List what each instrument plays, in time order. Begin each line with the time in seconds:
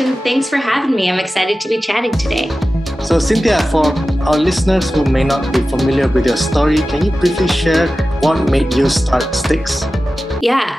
Already playing: synth drone E3, synth stab D4 A4 D5, analog synth lead A4, string section E5 C#6, riser
0.06 analog synth bass C#2, snare
0.18 analog synth lead A4
0.43 analog synth lead A4
0.67 analog synth lead A4
0.92 analog synth lead A4
1.16 analog synth lead A4
1.40 analog synth lead A4
1.64 analog synth lead A4
1.89 analog synth lead A4
2.13 synth drone E3 G#3, synth stab C#4 G#4 C#5, synth arpeggio sound C#4, analog synth lead E4, string section E4, kick, crash, low conga, shekere
2.25 analog synth bass C#2, synth arpeggio sound C#5
2.37 synth arpeggio sound B3, open hi-hat, shekere
2.42 string section G#5
2.50 analog synth bass C#2, cross-stick, shekere
2.61 kick, shekere
2.74 synth arpeggio sound E4, low conga
2.86 analog synth bass C#2, synth arpeggio sound C#4, open hi-hat, shekere
2.99 analog synth bass G#1, synth arpeggio sound C#5, shekere
3.11 analog synth lead C#4, synth arpeggio sound G#4, kick, cross-stick, shekere
3.23 analog synth bass C#2, synth arpeggio sound C#4
3.35 synth arpeggio sound B3, open hi-hat, low conga, shekere
3.47 analog synth bass B1, synth arpeggio sound C#4, shekere
3.60 synth arpeggio sound C#5, kick, clap, shekere
3.72 synth arpeggio sound E4, cross-stick
3.84 analog synth bass C#2, synth stab C#4 G#4 C#5, synth arpeggio sound G#4, open hi-hat, shekere
3.96 analog synth bass C#2, low conga, shekere
4.08 synth arpeggio sound C#4, synth stab C#4 G#4 C#5, kick, shekere
4.21 analog synth bass C#2, synth arpeggio sound C#5
4.33 synth arpeggio sound B3, cross-stick, open hi-hat, shekere
4.44 analog synth bass C#2, shekere
4.57 analog synth lead B3, kick, low conga, shekere
4.70 synth arpeggio sound E4
4.81 analog synth bass C#2, synth arpeggio sound C#4, open hi-hat, shekere
4.94 analog synth bass G#1, synth arpeggio sound C#5, cross-stick, shekere
5.06 synth arpeggio sound G#4, kick, shekere
5.18 analog synth bass C#2, synth arpeggio sound C#4, low conga
5.30 synth arpeggio sound B3, analog synth lead C#4, open hi-hat, shekere
5.43 analog synth bass B1, synth arpeggio sound C#4, shekere
5.55 synth arpeggio sound C#5, kick, cross-stick, clap, shekere
5.67 synth arpeggio sound E4
5.79 analog synth bass C#2, synth stab C#4 G#4 C#5, synth arpeggio sound G#4, open hi-hat, low conga, shekere
5.91 analog synth bass C#2, shekere
6.03 synth arpeggio sound C#4, synth stab C#4 G#4 C#5, analog synth lead G#4, kick, shekere
6.16 analog synth bass C#2, synth arpeggio sound C#5, cross-stick
6.28 synth arpeggio sound B3, open hi-hat, shekere
6.40 analog synth bass C#2, low conga, shekere
6.52 kick, shekere
6.65 synth arpeggio sound E4
6.77 analog synth bass C#2, synth arpeggio sound C#4, cross-stick, open hi-hat, shekere
6.88 analog synth bass G#1, synth arpeggio sound C#5, shekere
7.01 analog synth lead G#4, synth arpeggio sound G#4, kick, low conga, shekere
7.13 analog synth bass C#2, synth arpeggio sound C#4
7.25 synth arpeggio sound B3, open hi-hat, shekere
7.37 analog synth bass B1, synth arpeggio sound C#4, cross-stick, shekere
7.49 synth arpeggio sound C#5, kick, clap, shekere
7.62 synth arpeggio sound E4, low conga
7.74 analog synth bass C#2, synth stab C#4 G#4 C#5, synth arpeggio sound G#4, open hi-hat, shekere
7.86 analog synth bass C#2, shekere
7.98 synth arpeggio sound C#4, synth stab C#4 G#4 C#5, kick, cross-stick, shekere
8.11 analog synth bass C#2, synth arpeggio sound C#5
8.23 synth arpeggio sound B3, open hi-hat, low conga, shekere
8.35 analog synth bass C#2, shekere
8.47 analog synth lead B4, kick, shekere
8.60 synth arpeggio sound E4, cross-stick
8.71 analog synth bass C#2, synth arpeggio sound C#4, open hi-hat, shekere
8.84 analog synth bass G#1, synth arpeggio sound C#5, low conga, shekere
8.96 synth arpeggio sound G#4, kick, shekere
9.08 analog synth bass C#2, synth arpeggio sound C#4
9.20 synth stab C#4 G#4 C#5, synth arpeggio sound C#4, analog synth lead C#5, cross-stick, open hi-hat, shekere
9.33 analog synth bass B1, synth arpeggio sound C#5, shekere
9.45 synth arpeggio sound G#4, kick, clap, low conga, shekere
9.57 synth arpeggio sound C#4
9.69 analog synth bass C#2, synth arpeggio sound G#4, open hi-hat, shekere
9.81 analog synth bass C#2, synth arpeggio sound E5, cross-stick, shekere
9.93 synth stab D4 A4 D5, synth arpeggio sound D4, analog synth lead A4, string section C#5, kick, low conga, shekere
10.06 analog synth bass C#2, synth arpeggio sound D5
10.18 synth arpeggio sound C#4, open hi-hat, shekere
10.29 analog synth bass C#2, cross-stick, shekere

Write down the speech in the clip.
And thanks for having me. I'm excited to be chatting today. So, Cynthia, for our listeners who may not be familiar with your story, can you briefly share what made you start Stix? Yeah.